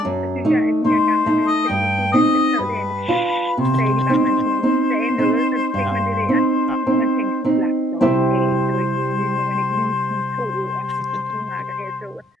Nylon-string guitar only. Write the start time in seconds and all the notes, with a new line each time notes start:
0.05 F#2
0.45 A3 D#4
0.84 A3 D#4
1.26 A3 D#4
1.69 G2
2.14 C4 D#4
2.58 G2
3.08 D4 F4
3.57 C3
4.09 C4 D#4
4.63 C4 D#4
5.18 C4 D#4
5.74 G2
6.29 C4 D#4
6.87 C4 D#4
7.44 C4 D#4
8.01 C3 G3 E4 G4 C5 E5